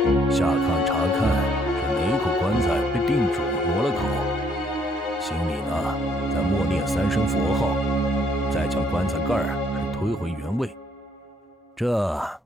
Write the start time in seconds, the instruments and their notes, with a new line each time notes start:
0.04 double bass section C#2, cello section C#2, viola section C#4
0.44 violin section A4 C#5 F#5
1.24 double bass section C#2, cello section C#2, viola section D#4
1.65 viola section F4, violin section A4 C#5 F#5
2.07 viola section F#4
2.50 double bass section C#2, cello section C#2, viola section F4, violin section G#4 C5 F#5
2.97 violin section G#4 C5 F#5
3.95 double bass section C#2, cello section C#2, viola section D#4
4.50 violin section G#4 C5 F#5
5.65 double bass section C#2, cello section C#2, viola section C#4, violin section G#4 C#5 F5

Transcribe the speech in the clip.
下炕查看是哪口棺材被定主挪了口，心里呢在默念三声佛号，再将棺材盖是推回原位，这